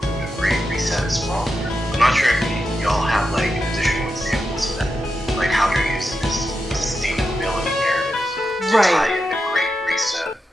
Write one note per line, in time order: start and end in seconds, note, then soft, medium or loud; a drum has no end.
0.02 0.23 A1 loud
0.02 0.26 A2 medium
0.02 0.27 E3 medium
0.02 0.27 A3 medium
0.02 0.26 C#4 medium
0.02 0.25 E4 medium
0.02 0.37 C#5 medium
0.02 kick medium
0.02 closed hi-hat medium
0.26 0.49 A3 soft
0.26 0.50 C#4 soft
0.26 0.50 E4 medium
0.26 open hi-hat medium
0.38 0.48 A1 medium
0.38 0.50 C#5 medium
0.49 0.70 A1 loud
0.49 0.74 E3 medium
0.49 0.74 A3 medium
0.49 0.74 C#4 medium
0.49 0.72 E4 medium
0.49 0.75 B4 medium
0.49 kick medium
0.49 snare medium
0.49 closed hi-hat medium
0.73 0.94 A1 medium
0.73 0.97 A3 soft
0.73 0.97 C#4 medium
0.73 0.97 E4 medium
0.73 1.20 A4 medium
0.73 open hi-hat medium
0.97 1.18 A1 medium
0.97 1.22 A2 medium
0.97 1.22 E3 medium
0.97 1.22 A3 medium
0.97 1.21 C#4 medium
0.97 1.20 E4 medium
0.97 kick loud
0.97 closed hi-hat medium
1.21 1.42 A1 medium
1.21 1.45 A3 soft
1.21 1.45 C#4 soft
1.21 1.46 E4 soft
1.21 1.46 G#4 medium
1.21 open hi-hat medium
1.45 1.66 A1 medium
1.45 1.70 E3 medium
1.45 1.70 A3 medium
1.45 1.69 C#4 medium
1.45 1.68 E4 medium
1.45 1.70 F#4 medium
1.45 kick loud
1.45 snare medium
1.45 closed hi-hat medium
1.69 1.90 A1 medium
1.69 1.93 A3 soft
1.69 1.94 C#4 soft
1.69 1.94 E4 medium
1.69 open hi-hat medium
1.94 2.14 A1 medium
1.94 2.18 A2 medium
1.94 2.18 E3 medium
1.94 2.18 A3 medium
1.94 2.18 C#4 medium
1.94 2.17 E4 medium
1.94 2.28 C#5 medium
1.94 kick medium
1.94 closed hi-hat medium
2.18 2.41 A3 soft
2.18 2.42 C#4 soft
2.18 2.42 E4 soft
2.18 open hi-hat medium
2.30 2.40 A1 medium
2.30 2.41 C#5 medium
2.41 2.62 A1 loud
2.41 2.66 E3 medium
2.41 2.66 A3 medium
2.41 2.65 C#4 medium
2.41 2.63 E4 medium
2.41 2.65 B4 medium
2.41 kick loud
2.41 snare loud
2.41 closed hi-hat soft
2.65 2.85 A1 loud
2.65 2.89 A3 soft
2.65 2.90 C#4 soft
2.65 2.89 E4 medium
2.65 3.10 A4 medium
2.65 open hi-hat medium
2.89 3.09 A1 loud
2.89 3.13 A2 medium
2.89 3.14 E3 medium
2.89 3.14 A3 medium
2.89 3.12 C#4 medium
2.89 3.11 E4 medium
2.89 kick medium
2.89 closed hi-hat medium
3.12 3.33 A1 medium
3.12 3.37 A3 soft
3.12 3.37 C#4 medium
3.12 3.37 E4 medium
3.12 3.36 G#4 medium
3.12 open hi-hat medium
3.36 3.57 A1 medium
3.36 3.61 E3 medium
3.36 3.61 A3 medium
3.36 3.61 C#4 medium
3.36 3.59 E4 medium
3.36 3.61 F#4 medium
3.36 kick loud
3.36 snare medium
3.36 closed hi-hat medium
3.61 3.81 A1 medium
3.61 3.86 A3 soft
3.61 3.85 C#4 medium
3.61 3.85 E4 medium
3.61 3.84 E4 medium
3.61 open hi-hat medium
3.85 4.05 E1 loud
3.85 4.09 E2 medium
3.85 4.09 B2 medium
3.85 4.09 E3 medium
3.85 4.09 G#3 medium
3.85 4.08 B3 medium
3.85 4.07 E4 medium
3.85 4.18 B4 medium
3.85 kick medium
3.85 closed hi-hat medium
4.08 4.31 E3 soft
4.08 4.32 G#3 soft
4.08 4.33 B3 soft
4.08 4.32 E4 medium
4.08 open hi-hat medium
4.20 4.30 E1 medium
4.20 4.33 C#5 medium
4.33 4.52 E1 medium
4.33 4.56 E3 medium
4.33 4.57 G#3 medium
4.33 4.56 B3 medium
4.33 4.55 E4 medium
4.33 4.57 B4 medium
4.33 kick loud
4.33 snare medium
4.33 closed hi-hat medium
4.56 4.76 E1 loud
4.56 4.80 E3 soft
4.56 4.80 G#3 medium
4.56 4.80 B3 medium
4.56 4.80 E4 medium
4.56 5.01 A4 medium
4.56 open hi-hat medium
4.80 5.00 E1 medium
4.80 5.04 E2 medium
4.80 5.04 B2 medium
4.80 5.05 E3 medium
4.80 5.04 G#3 medium
4.80 5.03 B3 medium
4.80 5.03 E4 medium
4.80 kick loud
4.80 closed hi-hat medium
5.04 5.24 E1 loud
5.04 5.26 E3 soft
5.04 5.27 G#3 medium
5.04 5.28 B3 medium
5.04 5.28 E4 medium
5.04 5.28 G#4 medium
5.04 open hi-hat medium
5.27 5.48 E1 medium
5.27 5.51 E3 medium
5.27 5.52 G#3 medium
5.27 5.51 B3 medium
5.27 5.50 E4 medium
5.27 5.52 F#4 medium
5.27 kick loud
5.27 snare medium
5.27 closed hi-hat medium
5.51 5.71 E1 medium
5.51 5.75 E3 soft
5.51 5.75 G#3 soft
5.51 5.75 B3 soft
5.51 5.76 E4 medium
5.51 open hi-hat medium
5.75 5.95 E1 loud
5.75 5.99 E2 medium
5.75 5.99 B2 medium
5.75 6.00 E3 medium
5.75 5.99 G#3 medium
5.75 5.98 B3 medium
5.75 5.97 E4 medium
5.75 6.09 B4 medium
5.75 kick medium
5.75 closed hi-hat medium
5.99 6.21 E3 soft
5.99 6.22 G#3 soft
5.99 6.23 B3 soft
5.99 6.23 E4 medium
5.99 open hi-hat medium
6.11 6.21 E1 medium
6.11 6.23 C#5 medium
6.23 6.43 E1 loud
6.23 6.47 E3 medium
6.23 6.47 G#3 medium
6.23 6.46 B3 medium
6.23 6.46 E4 medium
6.23 6.47 B4 medium
6.23 kick loud
6.23 snare medium
6.23 closed hi-hat medium
6.47 6.67 E1 medium
6.47 6.70 E3 soft
6.47 6.70 G#3 soft
6.47 6.71 B3 medium
6.47 6.71 E4 medium
6.47 6.92 A4 medium
6.47 open hi-hat medium
6.70 6.91 E1 loud
6.70 6.94 E2 medium
6.70 6.95 B2 medium
6.70 6.95 E3 medium
6.70 6.94 G#3 medium
6.70 6.94 B3 medium
6.70 6.93 E4 medium
6.70 kick medium
6.70 closed hi-hat medium
6.94 7.14 E1 medium
6.94 7.16 E3 soft
6.94 7.16 G#3 soft
6.94 7.17 B3 medium
6.94 7.18 E4 medium
6.94 7.19 G#4 medium
6.94 open hi-hat medium
7.17 7.38 E1 loud
7.17 7.42 E3 medium
7.17 7.41 G#3 medium
7.17 7.41 B3 medium
7.17 7.40 E4 medium
7.17 7.43 F#4 medium
7.17 kick loud
7.17 snare medium
7.17 closed hi-hat medium
7.41 7.62 E1 loud
7.41 7.67 E3 soft
7.41 7.66 G#3 soft
7.41 7.66 B3 medium
7.41 7.66 E4 medium
7.41 open hi-hat medium
7.66 8.00 C#5 loud
7.66 8.10 C#5 loud
8.02 8.13 C#5 medium
8.13 8.58 B4 loud
8.13 8.37 B4 medium
8.38 8.85 A4 medium
8.61 9.11 A4 loud
8.85 9.08 G#4 medium
9.09 9.32 F#4 medium
9.09 9.35 F#4 medium
9.33 9.56 E4 loud
9.33 9.59 G#4 medium
9.56 10.04 A4 medium
9.56 9.89 C#5 loud
9.91 10.03 C#5 medium
10.03 10.27 B4 medium
10.26 10.33 A4 medium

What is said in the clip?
the Great Reset as well. I'm not sure if y- y'all have like additional examples of that. like how they're using this sustainability narrative to Right. tie in the Great Reset.